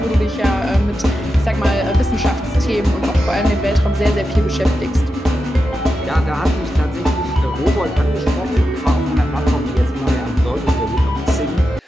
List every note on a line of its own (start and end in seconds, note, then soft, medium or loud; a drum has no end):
0.01 0.12 F#2 medium
0.01 0.12 D3 medium
0.01 0.14 A3 medium
0.01 0.13 B3 medium
0.01 0.14 C4 medium
0.01 0.14 F#4 medium
0.01 0.13 D5 medium
0.01 snare soft
0.08 snare soft
0.13 0.39 F#2 medium
0.13 0.30 D3 medium
0.13 0.32 D3 medium
0.13 0.33 A3 medium
0.13 0.30 C4 loud
0.13 0.32 C4 medium
0.13 0.31 F#4 medium
0.13 0.43 D5 medium
0.13 kick loud
0.13 snare soft
0.31 0.42 D3 medium
0.31 0.43 A3 medium
0.31 0.43 C4 medium
0.31 0.44 C4 medium
0.31 0.44 F#4 medium
0.31 snare soft
0.43 0.70 G#1 medium
0.43 0.60 D3 medium
0.43 0.62 D3 medium
0.43 0.62 A3 medium
0.43 0.60 B3 loud
0.43 0.61 C4 medium
0.43 0.60 F#4 medium
0.43 kick medium
0.43 snare loud
0.43 hi-hat pedal medium
0.62 0.73 D3 medium
0.62 0.74 A3 medium
0.62 0.73 B3 medium
0.62 0.74 C4 medium
0.62 0.74 F#4 medium
0.62 snare soft
0.69 snare soft
0.74 1.00 A1 loud
0.74 0.90 A2 medium
0.74 0.92 A2 medium
0.74 0.91 E3 medium
0.74 0.92 E3 medium
0.74 0.93 G3 medium
0.74 0.92 C#4 medium
0.74 0.91 E4 medium
0.74 kick loud
0.74 snare soft
0.92 1.03 A2 medium
0.92 1.03 E3 medium
0.92 1.04 G3 medium
0.92 1.05 C#4 medium
0.92 1.04 E4 medium
0.92 snare soft
1.04 1.20 E2 medium
1.04 1.20 A2 loud
1.04 1.23 A2 loud
1.04 1.23 E3 loud
1.04 1.21 F#3 medium
1.04 1.23 G3 loud
1.04 1.22 C#4 loud
1.04 1.21 E4 loud
1.04 kick medium
1.04 snare loud
1.04 hi-hat pedal medium
1.22 1.32 C#2 medium
1.22 1.33 A2 medium
1.22 1.33 F#3 medium
1.22 1.34 G3 medium
1.22 1.34 C#4 medium
1.22 1.34 E4 medium
1.22 snare soft
1.28 snare soft
1.34 1.60 C#2 loud
1.34 1.51 A2 medium
1.34 1.52 E3 medium
1.34 1.51 G3 loud
1.34 1.53 G3 medium
1.34 1.52 C#4 medium
1.34 1.51 E4 medium
1.34 kick loud
1.34 snare soft
1.52 1.63 A2 medium
1.52 1.63 G3 medium
1.52 1.64 G3 soft
1.52 1.64 C#4 medium
1.52 1.64 E4 medium
1.52 1.64 C5 loud
1.52 snare soft
1.64 1.90 A1 medium
1.64 1.82 A2 medium
1.64 1.81 A2 medium
1.64 1.83 E3 medium
1.64 1.81 F#3 loud
1.64 1.83 G3 medium
1.64 1.82 C#4 loud
1.64 1.81 E4 loud
1.64 1.82 E5 loud
1.64 kick loud
1.64 snare loud
1.64 hi-hat pedal medium
1.82 1.93 A2 medium
1.82 1.93 F#3 medium
1.82 1.95 G3 medium
1.82 1.95 C#4 soft
1.82 1.94 E4 medium
1.82 2.11 G5 loud
1.82 snare soft
1.94 2.20 E1 loud
1.94 2.11 E2 medium
1.94 2.12 E2 medium
1.94 2.13 B2 medium
1.94 2.11 B2 loud
1.94 2.13 E3 medium
1.94 2.12 G#3 medium
1.94 2.12 D4 medium
1.94 2.11 E4 medium
1.94 kick loud
1.94 snare soft
2.12 2.22 E2 medium
2.12 2.23 B2 medium
2.12 2.24 E3 medium
2.12 2.24 G#3 medium
2.12 2.25 D4 medium
2.12 2.24 E4 medium
2.12 2.25 G5 medium
2.12 snare soft
2.24 2.40 B1 loud
2.24 2.40 E2 medium
2.24 2.43 E2 medium
2.24 2.43 B2 medium
2.24 2.41 C#3 loud
2.24 2.43 E3 loud
2.24 2.43 G#3 medium
2.24 2.42 D4 loud
2.24 2.41 E4 loud
2.24 2.42 E5 medium
2.24 kick medium
2.24 snare loud
2.24 hi-hat pedal medium
2.42 2.53 G#1 medium
2.42 2.53 E2 medium
2.42 2.53 C#3 medium
2.42 2.53 E3 medium
2.42 2.54 G#3 medium
2.42 2.54 D4 medium
2.42 2.55 E4 medium
2.42 2.55 D5 medium
2.42 snare soft
2.54 2.80 G#1 loud
2.54 2.71 E2 medium
2.54 2.71 D3 medium
2.54 2.72 E3 medium
2.54 2.73 G#3 medium
2.54 2.72 D4 medium
2.54 2.71 E4 medium
2.54 2.84 B4 loud
2.54 kick loud
2.54 snare soft
2.72 2.83 E2 medium
2.72 2.83 D3 medium
2.72 2.84 E3 soft
2.72 2.84 G#3 medium
2.72 2.84 D4 medium
2.72 2.84 E4 medium
2.72 snare soft
2.84 3.10 B1 loud
2.84 3.01 E2 medium
2.84 3.03 E2 medium
2.84 3.03 B2 medium
2.84 3.01 C#3 loud
2.84 3.03 E3 loud
2.84 3.03 G#3 loud
2.84 3.02 D4 loud
2.84 3.01 E4 loud
2.84 kick medium
2.84 snare medium
2.84 hi-hat pedal loud
3.02 3.13 E2 medium
3.02 3.14 C#3 medium
3.02 3.14 E3 medium
3.02 3.15 G#3 medium
3.02 3.15 D4 medium
3.02 3.14 E4 medium
3.02 snare loud
3.14 3.40 A1 loud
3.14 3.31 A2 medium
3.14 3.33 A2 medium
3.14 3.33 E3 medium
3.14 3.31 E3 medium
3.14 3.33 G3 medium
3.14 3.33 C#4 medium
3.14 3.32 E4 medium
3.14 3.32 C5 medium
3.14 kick loud
3.14 snare soft
3.14 crash loud
3.33 3.43 A2 medium
3.33 3.44 E3 medium
3.33 3.45 G3 medium
3.33 3.45 C#4 medium
3.33 3.45 E4 medium
3.33 3.44 G5 loud
3.33 snare soft
3.44 3.60 E2 medium
3.44 3.61 A2 medium
3.44 3.63 A2 medium
3.44 3.63 E3 medium
3.44 3.61 F#3 medium
3.44 3.64 G3 medium
3.44 3.62 C#4 medium
3.44 3.61 E4 loud
3.44 3.61 E5 medium
3.44 kick medium
3.44 snare loud
3.44 hi-hat pedal medium
3.62 3.73 C#2 medium
3.62 3.73 A2 medium
3.62 3.74 F#3 medium
3.62 3.74 G3 soft
3.62 3.75 C#4 soft
3.62 3.75 E4 medium
3.62 4.50 E5 loud
3.62 snare soft
3.70 snare soft
3.74 4.00 C#2 medium
3.74 3.91 A2 medium
3.74 3.93 E3 medium
3.74 3.91 G3 loud
3.74 3.93 G3 medium
3.74 3.93 C#4 medium
3.74 3.91 E4 medium
3.74 kick loud
3.74 snare soft
3.93 4.04 A2 medium
3.93 4.04 G3 medium
3.93 4.04 G3 soft
3.93 4.04 C#4 medium
3.93 4.05 E4 medium
3.93 snare soft
4.04 4.30 C#2 medium
4.04 4.23 A2 medium
4.04 4.21 A2 medium
4.04 4.23 E3 medium
4.04 4.21 F#3 medium
4.04 4.23 G3 medium
4.04 4.23 C#4 loud
4.04 4.22 E4 loud
4.04 kick medium
4.04 snare loud
4.04 hi-hat pedal medium
4.23 4.34 A2 medium
4.23 4.34 F#3 medium
4.23 4.35 G3 medium
4.23 4.35 C#4 medium
4.23 4.35 E4 medium
4.23 snare soft
4.35 4.60 D2 loud
4.35 4.51 D3 medium
4.35 4.53 D3 medium
4.35 4.51 A3 medium
4.35 4.53 A3 medium
4.35 4.53 C4 medium
4.35 4.52 F#4 loud
4.35 kick loud
4.35 snare soft
4.52 4.63 D3 medium
4.52 4.64 A3 medium
4.52 4.65 C4 medium
4.52 4.65 F#4 medium
4.52 snare soft
4.64 4.80 A2 medium
4.64 4.81 D3 medium
4.64 4.83 D3 medium
4.64 4.84 A3 loud
4.64 4.81 B3 loud
4.64 4.83 C4 medium
4.64 4.81 F#4 loud
4.64 kick medium
4.64 snare loud
4.64 hi-hat pedal medium
4.82 4.93 F#2 medium
4.82 4.94 D3 medium
4.82 4.94 A3 medium
4.82 4.94 B3 medium
4.82 4.95 C4 medium
4.82 4.95 F#4 medium
4.82 snare soft
4.95 5.21 F#2 medium
4.95 5.13 D3 medium
4.95 5.12 D3 medium
4.95 5.13 A3 medium
4.95 5.12 C4 medium
4.95 5.11 F#4 medium
4.95 kick loud
4.95 snare soft
5.12 5.24 D3 medium
5.12 5.24 A3 medium
5.12 5.25 C4 medium
5.12 5.24 C4 medium
5.12 5.25 F#4 medium
5.12 snare soft
5.25 5.51 D2 medium
5.25 5.43 D3 medium
5.25 5.41 D3 medium
5.25 5.43 A3 loud
5.25 5.42 B3 loud
5.25 5.43 C4 loud
5.25 5.42 F#4 loud
5.25 kick medium
5.25 snare loud
5.25 hi-hat pedal medium
5.43 5.54 D3 medium
5.43 5.55 A3 soft
5.43 5.54 B3 medium
5.43 5.56 C4 medium
5.43 5.55 F#4 medium
5.43 snare soft
5.55 5.81 A1 medium
5.55 5.73 A2 medium
5.55 5.72 A2 medium
5.55 5.73 E3 medium
5.55 5.72 E3 medium
5.55 5.74 G3 medium
5.55 5.73 C#4 medium
5.55 5.72 E4 medium
5.55 5.73 C5 medium
5.55 kick loud
5.55 snare soft
5.73 5.84 A2 medium
5.73 5.84 E3 medium
5.73 5.84 G3 medium
5.73 5.85 C#4 medium
5.73 5.85 E4 medium
5.73 5.85 G5 loud
5.73 snare soft
5.85 6.01 E2 medium
5.85 6.03 A2 medium
5.85 6.02 A2 medium
5.85 6.03 E3 medium
5.85 6.02 F#3 loud
5.85 6.04 G3 medium
5.85 6.03 C#4 loud
5.85 6.02 E4 medium
5.85 6.03 E5 medium
5.85 kick medium
5.85 snare loud
5.85 hi-hat pedal medium
6.03 6.13 C#2 medium
6.03 6.14 A2 medium
6.03 6.14 F#3 medium
6.03 6.14 G3 medium
6.03 6.15 C#4 medium
6.03 6.15 E4 medium
6.03 6.91 C#5 medium
6.03 snare soft
6.09 snare soft
6.14 6.41 C#2 medium
6.14 6.32 A2 medium
6.14 6.33 E3 medium
6.14 6.34 G3 medium
6.14 6.32 G3 medium
6.14 6.33 C#4 medium
6.14 6.32 E4 medium
6.14 kick loud
6.14 snare soft
6.33 6.44 A2 medium
6.33 6.45 G3 medium
6.33 6.45 G3 soft
6.33 6.45 C#4 soft
6.33 6.45 E4 medium
6.33 snare soft
6.45 6.71 A1 medium
6.45 6.64 A2 medium
6.45 6.62 A2 medium
6.45 6.64 E3 loud
6.45 6.62 F#3 loud
6.45 6.64 G3 loud
6.45 6.63 C#4 loud
6.45 6.62 E4 loud
6.45 kick medium
6.45 snare loud
6.45 hi-hat pedal medium
6.63 6.74 A2 medium
6.63 6.74 F#3 medium
6.63 6.74 G3 soft
6.63 6.75 C#4 medium
6.63 6.75 E4 medium
6.63 snare soft
6.70 snare soft
6.75 7.01 A1 loud
6.75 6.93 A2 medium
6.75 6.92 A2 medium
6.75 6.94 E3 medium
6.75 6.92 E3 loud
6.75 6.94 G3 loud
6.75 6.93 C#4 loud
6.75 6.92 E4 medium
6.75 kick loud
6.75 snare soft
6.94 7.04 A2 medium
6.94 7.05 E3 medium
6.94 7.05 G3 medium
6.94 7.06 C#4 medium
6.94 7.06 E4 medium
6.94 snare soft
7.05 7.21 E2 medium
7.05 7.22 A2 medium
7.05 7.24 A2 medium
7.05 7.24 E3 medium
7.05 7.22 F#3 medium
7.05 7.24 G3 medium
7.05 7.24 C#4 medium
7.05 7.22 E4 medium
7.05 7.35 A5 loud
7.05 kick medium
7.05 snare loud
7.05 hi-hat pedal medium
7.24 7.34 C#2 medium
7.24 7.34 A2 medium
7.24 7.35 F#3 medium
7.24 7.35 G3 soft
7.24 7.36 C#4 medium
7.24 7.36 E4 medium
7.24 snare soft
7.35 7.61 C#2 medium
7.35 7.52 A2 medium
7.35 7.54 E3 medium
7.35 7.52 G3 loud
7.35 7.54 G3 medium
7.35 7.54 C#4 medium
7.35 7.53 E4 medium
7.35 7.53 B5 medium
7.35 kick loud
7.35 snare soft
7.54 7.65 A2 medium
7.54 7.65 G3 medium
7.54 7.65 G3 soft
7.54 7.65 C#4 medium
7.54 7.66 E4 medium
7.54 7.65 F#5 loud
7.54 snare soft
7.66 7.91 A1 medium
7.66 7.84 A2 medium
7.66 7.82 A2 medium
7.66 7.84 E3 medium
7.66 7.82 F#3 loud
7.66 7.84 G3 medium
7.66 7.84 C#4 medium
7.66 7.83 E4 medium
7.66 7.83 E5 medium
7.66 kick medium
7.66 snare loud
7.66 hi-hat pedal medium
7.84 7.95 A2 medium
7.84 7.95 F#3 medium
7.84 7.97 G3 soft
7.84 7.96 C#4 soft
7.84 7.96 E4 medium
7.84 7.96 F#5 loud
7.84 snare soft
7.96 8.22 D2 medium
7.96 8.12 D3 medium
7.96 8.14 D3 medium
7.96 8.13 A3 medium
7.96 8.15 A3 medium
7.96 8.14 C4 medium
7.96 8.13 F#4 medium
7.96 8.14 D5 medium
7.96 kick loud
7.96 snare soft
8.14 8.25 D3 medium
8.14 8.25 A3 medium
8.14 8.26 C4 medium
8.14 8.26 F#4 medium
8.14 8.26 B4 medium
8.14 snare soft
8.26 8.42 A2 medium
8.26 8.44 D3 medium
8.26 8.42 D3 medium
8.26 8.45 A3 medium
8.26 8.43 B3 loud
8.26 8.44 C4 medium
8.26 8.43 F#4 medium
8.26 8.44 D5 medium
8.26 kick medium
8.26 snare loud
8.26 hi-hat pedal medium
8.44 8.55 F#2 medium
8.44 8.55 D3 medium
8.44 8.55 A3 soft
8.44 8.55 B3 medium
8.44 8.56 C4 medium
8.44 8.56 F#4 medium
8.44 8.56 A4 medium
8.44 snare soft
8.51 snare soft
8.56 8.82 F#2 medium
8.56 8.74 D3 medium
8.56 8.72 D3 medium
8.56 8.75 A3 medium
8.56 8.73 C4 loud
8.56 8.74 C4 medium
8.56 8.74 F#4 medium
8.56 8.73 F#4 medium
8.56 kick loud
8.56 snare soft
8.74 8.85 D3 medium
8.74 8.86 A3 soft
8.74 8.85 C4 medium
8.74 8.87 C4 medium
8.74 8.86 F#4 medium
8.74 8.86 A4 loud
8.74 snare soft
8.86 9.12 D2 medium
8.86 9.03 D3 medium
8.86 9.05 D3 medium
8.86 9.05 A3 medium
8.86 9.03 B3 loud
8.86 9.04 C4 medium
8.86 9.04 E4 medium
8.86 9.03 F#4 medium
8.86 kick medium
8.86 snare loud
8.86 hi-hat pedal medium
9.04 9.15 D3 medium
9.04 9.16 A3 soft
9.04 9.15 B3 medium
9.04 9.16 C4 medium
9.04 9.16 D#4 medium
9.04 9.16 F#4 medium
9.04 snare soft
9.16 9.42 D2 loud
9.16 9.35 D3 medium
9.16 9.33 D3 medium
9.16 9.35 A3 medium
9.16 9.33 A3 loud
9.16 9.35 C4 medium
9.16 9.33 D4 medium
9.16 9.34 F#4 medium
9.16 kick loud
9.16 snare soft
9.34 9.45 D3 medium
9.34 9.45 A3 medium
9.34 9.46 A3 medium
9.34 9.46 C4 soft
9.34 9.64 D4 loud
9.34 9.47 F#4 medium
9.34 snare soft
9.46 9.62 A2 medium
9.46 9.63 D3 medium
9.46 9.65 D3 medium
9.46 9.65 A3 medium
9.46 9.63 B3 medium
9.46 9.64 C4 medium
9.46 9.63 F#4 medium
9.46 kick medium
9.46 snare loud
9.46 hi-hat pedal medium
9.64 9.75 F#2 medium
9.64 9.75 D3 medium
9.64 9.76 A3 medium
9.64 9.76 B3 medium
9.64 9.77 C4 medium
9.64 9.76 F#4 medium
9.64 snare soft
9.76 10.02 F#2 loud
9.76 9.93 D3 medium
9.76 9.95 D3 medium
9.76 9.95 A3 medium
9.76 9.93 C4 loud
9.76 9.95 C4 medium
9.76 9.93 F#4 medium
9.76 kick loud
9.76 snare soft
9.94 10.05 D3 medium
9.94 10.06 A3 medium
9.94 10.05 C4 medium
9.94 10.07 C4 medium
9.94 10.07 F#4 medium
9.94 snare soft
10.06 10.32 B1 medium
10.06 10.23 D3 medium
10.06 10.25 D3 medium
10.06 10.25 A3 loud
10.06 10.23 B3 loud
10.06 10.25 C4 loud
10.06 10.24 F#4 loud
10.06 kick medium
10.06 snare loud
10.06 hi-hat pedal medium
10.24 10.35 D3 medium
10.24 10.37 A3 medium
10.24 10.36 B3 medium
10.24 10.37 C4 medium
10.24 10.37 F#4 medium
10.24 snare soft
10.37 10.63 A1 medium
10.37 10.53 A2 medium
10.37 10.55 A2 medium
10.37 10.53 E3 medium
10.37 10.55 E3 medium
10.37 10.56 G3 medium
10.37 10.55 C#4 loud
10.37 10.54 E4 medium
10.37 kick loud
10.37 snare soft
10.55 10.66 A2 medium
10.55 10.66 E3 medium
10.55 10.66 G3 medium
10.55 10.66 C#4 medium
10.55 10.67 E4 medium
10.55 snare soft
10.66 10.83 E2 medium
10.66 10.85 A2 medium
10.66 10.83 A2 medium
10.66 10.85 E3 medium
10.66 10.84 F#3 loud
10.66 10.85 G3 medium
10.66 10.84 C#4 medium
10.66 10.83 E4 medium
10.66 10.96 A5 loud
10.66 kick medium
10.66 snare loud
10.66 hi-hat pedal medium
10.85 10.95 C#2 medium
10.85 10.96 A2 medium
10.85 10.96 F#3 medium
10.85 10.96 G3 soft
10.85 10.97 C#4 medium
10.85 10.97 E4 medium
10.85 snare soft
10.97 11.23 C#2 loud
10.97 11.13 A2 medium
10.97 11.15 E3 medium
10.97 11.15 G3 medium
10.97 11.14 G3 medium
10.97 11.15 C#4 medium
10.97 11.14 E4 medium
10.97 11.15 B5 loud
10.97 kick loud
10.97 snare soft
11.15 11.25 A2 medium
11.15 11.26 G3 medium
11.15 11.27 G3 soft
11.15 11.27 C#4 medium
11.15 11.27 E4 medium
11.15 11.27 F#5 loud
11.15 snare soft
11.27 11.53 A1 medium
11.27 11.43 A2 loud
11.27 11.46 A2 medium
11.27 11.46 E3 medium
11.27 11.44 F#3 loud
11.27 11.46 G3 medium
11.27 11.46 C#4 medium
11.27 11.44 E4 medium
11.27 11.47 E5 loud
11.27 kick medium
11.27 snare loud
11.27 hi-hat pedal medium
11.45 11.55 A2 medium
11.45 11.56 F#3 medium
11.45 11.57 G3 soft
11.45 11.57 C#4 medium
11.45 11.58 E4 medium
11.45 11.58 F#5 medium
11.45 snare soft
11.57 11.79 A1 medium
11.57 11.74 A2 medium
11.57 11.76 A2 medium
11.57 11.74 E3 medium
11.57 11.76 E3 medium
11.57 11.76 G3 medium
11.57 11.75 C#4 medium
11.57 11.74 E4 medium
11.57 11.76 C5 medium
11.57 kick loud
11.57 snare soft
11.75 11.79 A2 medium
11.75 11.79 E3 medium
11.75 11.79 E4 medium